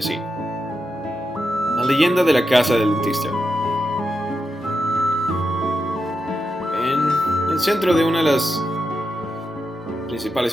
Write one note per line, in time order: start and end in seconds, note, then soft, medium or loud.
0.00 2.62 E3 medium
0.00 0.11 A3 medium
0.00 0.11 D4 medium
0.00 2.63 E4 medium
0.04 1.98 A2 medium
0.04 2.65 E3 medium
0.04 5.12 C#5 medium
0.04 0.71 A5 medium
0.36 0.69 A3 medium
0.36 2.00 C#4 medium
0.36 1.04 E4 medium
0.70 1.35 G#3 medium
0.70 1.37 G#5 medium
1.04 3.63 E3 medium
1.04 2.99 E4 medium
1.36 2.62 G#3 medium
1.36 2.04 E6 loud
1.68 1.83 B3 medium
1.83 2.65 C#4 medium
1.99 2.31 B2 medium
1.99 2.34 C#4 medium
1.99 2.66 G#4 medium
1.99 2.67 C#6 loud
2.31 2.65 A2 medium
2.35 2.74 C#4 medium
2.65 4.94 G#2 medium
2.65 5.27 E3 medium
2.65 5.12 G#3 medium
2.65 7.86 E4 medium
2.65 2.99 G#4 medium
2.65 3.35 C#6 loud
2.99 3.31 B3 medium
2.99 4.63 C#4 medium
2.99 3.63 G#4 medium
2.99 4.63 G#4 medium
3.31 3.96 G#3 medium
3.31 4.62 B3 medium
3.31 4.01 B5 loud
3.63 5.31 E3 medium
3.63 5.24 G#4 medium
3.98 5.24 G#3 medium
3.98 4.37 G#5 loud
4.30 6.93 C#4 medium
4.61 4.95 A2 medium
4.61 5.35 B3 medium
4.61 4.94 C#4 medium
4.61 5.29 G#4 medium
4.61 5.32 E6 loud
4.95 5.28 G#2 medium
4.95 5.35 C#4 medium
5.28 7.24 F#2 medium
5.28 7.88 E3 medium
5.28 10.45 F#3 medium
5.28 5.61 F#4 medium
5.28 10.45 A4 medium
5.28 5.98 C#6 loud
5.61 5.91 A3 medium
5.61 7.24 C#4 medium
5.61 6.27 E4 medium
5.61 7.24 F#4 medium
5.93 7.23 A3 medium
5.93 6.59 A3 medium
5.93 6.64 A5 medium
6.27 7.86 F#3 medium
6.27 7.93 E4 medium
6.60 7.92 A3 medium
6.60 7.96 E6 loud
6.93 7.10 B3 medium
7.10 7.91 C#4 medium
7.25 7.58 F#2 medium
7.25 7.97 A3 medium
7.25 7.57 C#4 medium
7.25 7.88 F#4 medium
7.58 7.97 C#4 medium
7.89 10.45 A2 medium
7.89 10.45 E3 medium
7.89 8.89 E3 medium
7.89 8.56 A3 medium
7.89 10.45 C#4 medium
7.89 9.54 C#4 medium
7.89 8.22 F#4 medium
7.94 8.24 F#4 medium
7.94 9.89 C#6 loud
8.22 8.52 A3 medium
8.22 9.85 C#4 medium
8.22 9.86 F#4 medium
8.22 8.89 F#4 medium
8.53 9.84 A3 medium
8.53 9.21 A3 medium
8.90 10.45 E3 medium
8.90 10.45 F#4 medium
9.23 9.87 A3 medium
9.56 10.45 C#4 medium
9.86 10.45 E2 medium
9.86 10.45 A3 medium
9.86 10.45 A3 soft
9.86 10.16 C#4 medium
9.86 10.45 F#4 medium
10.18 10.45 C#4 medium